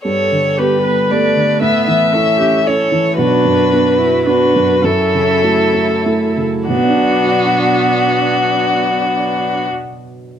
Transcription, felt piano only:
\new Staff \with { instrumentName = "Felt piano" } { \time 3/4 \key b \minor \tempo 4 = 102 g,8 d8 <b g' a'>8 b8 <b g' a'>8 d8 | a,8 e8 <cis' e' a'>8 cis'8 <cis' e' a'>8 e8 | b,,8 fis,8 <b d' fis'>8 b8 <b d' fis'>8 fis,8 | fis,8 cis8 <a e' fis'>8 a8 <a e' fis'>8 cis8 |
<b,, b, b d' fis' d''>2.~ | <b,, b, b d' fis' d''>2. | }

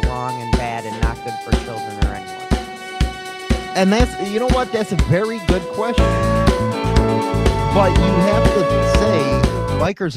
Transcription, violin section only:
\new Staff \with { instrumentName = "Violin section" } { \time 4/4 \key a \mixolydian \tempo 4 = 121 <a' a''>2 <g' g''>2 | <fis' fis''>1~ | <fis' fis''>2 <e' e''>2 | r2 <cis' a' e''>2~ |
<cis' a' e''>1 | }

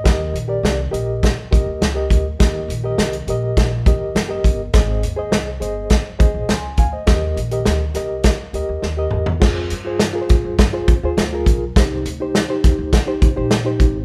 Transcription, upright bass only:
\new Staff \with { instrumentName = "Upright bass" } { \clef bass \time 4/4 \key ees \major \tempo 4 = 103 ees,8 bes,,8 c,8 bes,,8. r16 c,16 d,16 des,8 d,8 | ees,8 bes,,8 c,8 bes,,8 bes,,8 ees8 ges,,8 g,,8 | aes,,8 ees,8 c,8 g,,8. r16 aes,,16 bes,,16 des,8 d,8 | ees,8 bes,,8 d,8 c,8. r16 d,16 ees,16 ees,8 fes,8 |
f,8 g,8. r16 aes,16 g,8 r16 f,16 ees,16 d,8 ces,8 | c,8 d,8. r16 ees,16 d,8 r16 c,16 bes,,8. aes,,8 | }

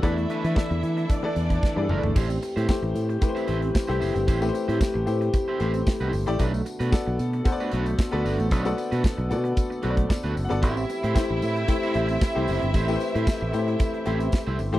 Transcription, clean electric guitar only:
\new Staff \with { instrumentName = "Clean electric guitar" } { \time 4/4 \key a \dorian \tempo 4 = 113 <a d' e' b'>8 <a d' e' b'>16 <a d' e' b'>16 r2 r8 <a d' e' b'>8 | <c' e' g' c''>8 r16 <c' e' g' c''>16 r4 r16 <c' e' g' c''>16 <c' e' g' c''>8 r16 <c' e' g' c''>16 <c' e' g' c''>8 | <c' e' g' c''>8 r16 <c' e' g' c''>16 r4 r16 <c' e' g' c''>16 <c' e' g' c''>8 r16 <c' e' g' c''>8 r16 | <a d' fis' b'>8 r16 <a d' fis' b'>16 r4 r16 <a d' fis' b'>16 <a d' fis' b'>8 r16 <a d' fis' b'>16 <a d' fis' b'>8 |
<a d' fis' b'>8 r16 <a d' fis' b'>16 r4. <a d' fis' b'>8 r16 <a d' fis' b'>8 r16 | <c' e' g' c''>8 r16 <c' e' g' c''>16 r4 r16 <c' e' g' c''>16 <c' e' g' c''>8 r16 <c' e' g' c''>16 <c' e' g' c''>8 | <c' e' g' c''>8 r16 <c' e' g' c''>16 r4. <c' e' g' c''>8 r16 <c' e' g' c''>8 r16 | }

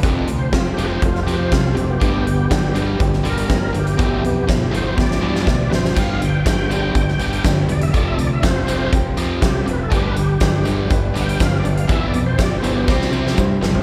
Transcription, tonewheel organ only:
<<
  \new Staff \with { instrumentName = "Tonewheel organ" } { \time 4/4 \key g \mixolydian \tempo 4 = 121 \tuplet 3/2 { r4 c''8 f'8 g'8 <b' c''>8 f'8 g'8 <b' c''>8 f'8 g'8 g'8~ } | g'4.~ g'16 r8. <a' bes'>4 g'8 | g'8 g'8 r8 c''8 d''4. <b' c''>8 | f''8 g''8 <fis'' g''>2 r8 d''16 e''16 |
d''16 e''16 d''16 e''16 c''4 r4 <fis' g'>8 b'16 a'16 | g'16 b'16 g'4 r8 \tuplet 3/2 { r4 <fis'' g''>8 f''8 d''8 f''8 } | \tuplet 3/2 { e''8 d''8 c''8 d''8 c''8 g'8~ } g'16 r4. r16 | }
  \new Staff \with { instrumentName = "Tonewheel organ" } { \time 4/4 \key g \mixolydian r2. \tuplet 3/2 { r4 b8~ } | b4. r2 r8 | r8 b8 r2. | r1 |
r1 | r1 | r4 \tuplet 3/2 { r4 b8 } r2 | }
>>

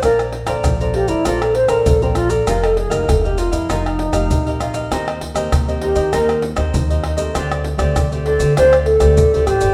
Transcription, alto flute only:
\new Staff \with { instrumentName = "Alto flute" } { \time 4/4 \key bes \major \tempo 4 = 98 bes'8 r4 g'16 e'16 f'16 a'16 c''16 bes'16 a'16 c'16 f'16 a'16 | bes'16 a'16 aes'16 bes'16 a'16 g'16 f'16 e'16 ees'2 | r4. g'8 bes'8 r4. | r4. a'8 c''8 a'4 g'8 | }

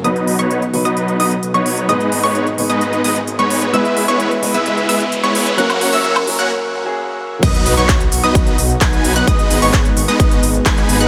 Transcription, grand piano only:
\new Staff \with { instrumentName = "Grand piano" } { \time 4/4 \key b \major \tempo 4 = 130 <b, fis b dis' b'>4. <b, fis b dis' b'>2~ <b, fis b dis' b'>8 | <gis, gis b dis' b'>4. <gis, gis b dis' b'>2~ <gis, gis b dis' b'>8 | <gis b e' b'>4. <gis b e' b'>2~ <gis b e' b'>8 | <fis ais cis' ais'>4. <fis ais cis' ais'>4~ <fis ais cis' ais'>16 <fis ais cis' gis'>4~ <fis ais cis' gis'>16 |
r1 | r1 | }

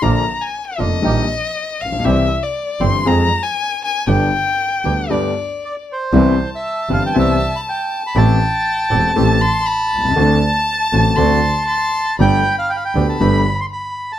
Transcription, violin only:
\new Staff \with { instrumentName = "Violin" } { \time 4/4 \key g \phrygian \tempo 4 = 118 bes''8. aes''8. ees''2 f''8 | e''8. d''8. c'''8 bes''8. aes''8. aes''8 | g''2 d''4. r8 | \key c \major a''1 |
g''2 a''8 c'''8 b''4 | a''2 c'''4 c'''4 | b''4 b''2~ b''8 r8 | }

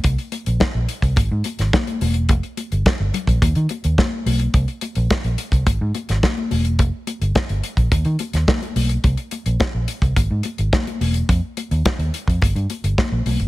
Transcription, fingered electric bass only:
\new Staff \with { instrumentName = "Fingered electric bass" } { \clef bass \time 4/4 \key bes \mixolydian \tempo 4 = 107 c,16 r8 bes,,16 r16 bes,,16 r16 c,16 gis,,16 gis,16 r16 gis,,16 r8 e,,8 | f,,16 r8 g,,16 r16 g,,16 r16 bes,,16 dis,16 dis16 r16 dis,16 r8 b,,8 | c,16 r8 bes,,16 r16 bes,,16 r16 c,16 gis,,16 gis,16 r16 gis,,16 r8 e,,8 | f,,16 r8 g,,16 r16 g,,16 r16 bes,,16 dis,16 dis16 r16 dis,16 r8 b,,8 |
c,16 r8 bes,,16 r16 bes,,16 r16 c,16 gis,,16 gis,16 r16 gis,,16 r8 e,,8 | f,16 r8 ees,16 r16 ees,16 r16 f,16 g,,16 g,16 r16 g,,16 r16 bes,,16 b,,16 g,,16 | }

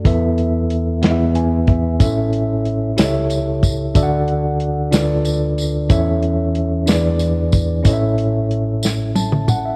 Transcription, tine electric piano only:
\new Staff \with { instrumentName = "Tine electric piano" } { \time 6/8 \key a \major \tempo 4. = 62 << { r2 gis''8 e''8 | r2. | r2. | r2. |
r2 a''8 fis''16 e''16 | } \\ { <e, e b e' a' b' e''>4. <e, e b e' gis' b' dis'' e''>4. | <a,, a, cis' e' a' cis'' e''>4. <cis, cis e' g' a' cis'' dis'' e''>4. | <d, d d' fis' a' d'' e'' fis''>4. <d, d d' f' a' b' d''>4. | <e, e cis' e' a' cis'' e''>4. <e, e d' e' gis' b' d''>4. |
<a,, a, cis' e' a' cis'' dis'' e''>2. | } >> }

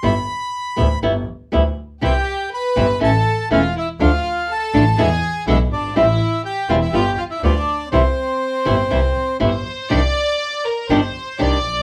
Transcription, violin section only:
\new Staff \with { instrumentName = "Violin section" } { \time 4/4 \key c \major \tempo 4 = 121 r1 | g'4 b'4 a'4 f'8 e'8 | f'4 a'4 gis'4 e'8 d'8 | e'4 g'8 f'16 e'16 g'8 f'16 e'16 d'4 |
c'2. c''4 | \key c \minor d''4. bes'8 c''4 d''4 | }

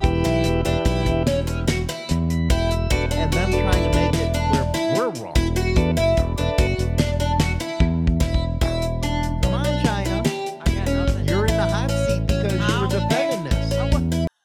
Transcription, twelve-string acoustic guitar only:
\new Staff \with { instrumentName = "Twelve-string acoustic guitar" } { \time 7/4 \key e \dorian \tempo 4 = 147 r8 e'4 d'8 e'4 cis'8 cis'8 fis'8 e'4 r8 e'4 | fis'8 d'8 fis'4 e'8 d'8 e'8 d'4 e'4 r8 e'8 fis'8~ | fis'8 e'4 d'8 fis'4 d'8 d'8 fis'8 e'4 r8 e'4 | e'4 d'4 cis'8 d'4 e'8 g'4 e'8 cis'4 d'8 |
e'4 cis'4 cis'8 cis'4 d'8 e'4 cis'8 cis'4 e'8 | }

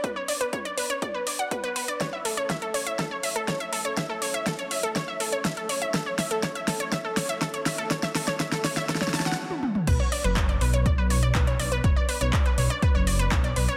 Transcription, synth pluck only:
\new Staff \with { instrumentName = "Synth pluck" } { \time 4/4 \key b \minor \tempo 4 = 122 b'16 cis''16 d''16 b'16 cis''16 d''16 b'16 cis''16 d''16 b'16 d''16 fis''16 b'16 b'16 b'16 d''16 | cis''16 e''16 a'16 cis''16 e''16 a'16 cis''16 e''16 a'16 cis''16 e''16 a'16 cis''16 e''16 a'16 cis''16 | e''16 a'16 cis''16 e''16 a'16 cis''16 e''16 a'16 cis''16 e''16 a'16 cis''16 e''16 a'16 cis''16 e''16 | a'16 cis''16 e''16 a'16 cis''16 e''16 a'16 cis''16 e''16 a'16 cis''16 e''16 a'16 cis''16 e''16 a'16 |
cis''16 e''16 a'16 cis''16 e''16 a'16 cis''16 e''16 a'16 cis''16 a''16 fis''16 r4 | b'16 cis''16 d''16 b'16 cis''16 d''16 b'16 cis''16 d''16 b'16 cis''16 d''16 b'16 cis''16 d''16 b'16 | cis''16 d''16 b'16 cis''16 d''16 b'16 cis''16 d''16 b'16 cis''16 d''16 b'16 cis''16 d''16 b'16 cis''16 | }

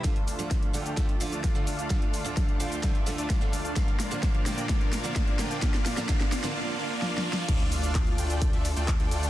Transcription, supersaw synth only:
\new Staff \with { instrumentName = "Supersaw synth" } { \time 4/4 \key d \minor \tempo 4 = 129 <a d' f' d'' f''>4. <a d' f' d'' g''>8. <a d' f' d'' e''>16 r16 <a d' f' d'' a''>16 r4 | <a d' f' d'' f''>4. <a d' f' d'' g''>8. <a d' f' d'' e''>16 r16 <a d' f' d'' a''>16 <a d' f' d'' f''>4 | <bes d'>4. <bes d' f' d'' g''>8 r4. <bes d' f' d'' g''>8 | <bes d' f' d'' f''>4 <bes d' f' d'' f''>4 <bes d' f' d'' f''>8 <bes d' f' d'' f''>8 <bes d' f' d'' f''>8 <bes d' f' d'' f''>8 |
r4. <a d' f' d'' g''>8. <a d' f' d'' e''>16 r16 <a d' f' d'' g''>16 r16 <a d' f' d'' g''>16 <a d' f' d'' g''>8 | }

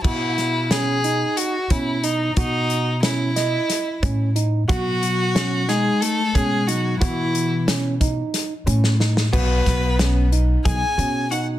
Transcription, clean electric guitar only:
\new Staff \with { instrumentName = "Clean electric guitar" } { \clef bass \time 7/8 \key b \mixolydian \tempo 4 = 90 r2. r8 | r2. r8 | fis4. gis8 a8 gis8 fis8 | e4 r2 r8 |
b4. r8 gis'4 fis'8 | }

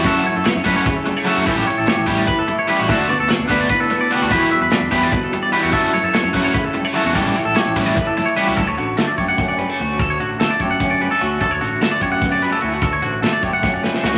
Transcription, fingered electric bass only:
\new Staff \with { instrumentName = "Fingered electric bass" } { \clef bass \time 7/8 \key a \mixolydian \tempo 4 = 148 fis,8 r16 fis,16 r16 fis,16 fis,8 r4 r16 fis,16 | a,,8 r16 a,,16 r16 a,,16 a,,8 r4 r16 a,,16 | d,8 r16 d,16 r16 d,16 d,8 r4 r16 d,16 | e,8 r16 e,16 r16 e,16 e,8 r4 r16 e,16 |
fis,8 r16 fis,16 r16 fis,16 fis,8 r4 r16 e,16 | a,,8 r16 a,,16 r16 a,,16 a,,8 r4 r16 cis,16 | d,8 a,,8 d16 r16 fis,4. d,8 | d,8 a,,8 d16 r16 fis,4. d,8 |
d,8 a,,8 d16 r16 fis,4. d,8 | d,8 a,,8 d16 r16 fis,4. cis,8 | }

